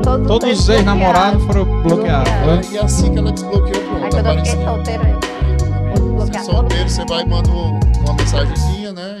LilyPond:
<<
  \new Staff \with { instrumentName = "Analog synth pad" } { \time 4/4 \key aes \dorian \tempo 4 = 81 << { <a' c'''>1 | <ces'' ees'' des'''>1 | bes''1 | } \\ { <ges'' aes''>1~ | <ges'' aes''>1 | aes''1 | } >> }
  \new Staff \with { instrumentName = "FM electric piano" } { \time 4/4 \key aes \dorian << { ees''16 r2. r8. | r1 | r1 | } \\ { <aes c' ges' a'>2~ <aes c' ges' a'>8 <aes c' ges' c''>4. | <ges des' ees' ces''>1 | <aes ces' ges' bes'>1 | } >> }
  \new Staff \with { instrumentName = "Fingered electric bass" } { \clef bass \time 4/4 \key aes \dorian aes,,8 r16 a,,8. r16 aes,,16 aes,,8 r16 a,,16 a,,8 r16 c,16 | des,8 r4 ees,4. r16 des,16 g,,8 | aes,,8 r16 bes,,8. r16 aes,,16 r16 aes,16 bes,,16 bes,,16 aes,,8 d,16 r16 | }
  \new DrumStaff \with { instrumentName = "Drums" } \drummode { \time 4/4 <hh bd>8 hh16 bd16 <hh sn>8 hh16 bd16 <hh bd>8 hh8 <hh sn>8 hho8 | <hh bd>8 hh16 bd16 <hh sn>8 hh8 hh8 hh16 bd16 <hh sn>8 hh8 | <hh bd>8 hh16 bd16 <hh sn>8 hh8 \tuplet 3/2 { <hh bd>16 r16 r16 <hh bd>16 hh16 hh16 } <hh sn>16 ss16 hho8 | }
>>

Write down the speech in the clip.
Todos, Todos os ex-namorados foram bloqueados. Bloqueados. Aí assim que ela desbloqueou, pronto, Aí quando eu fiquei apareceu. solteira, eu. Aí, meu amigo, você é solteiro, você vai e manda um- uma mensagenzinha, né?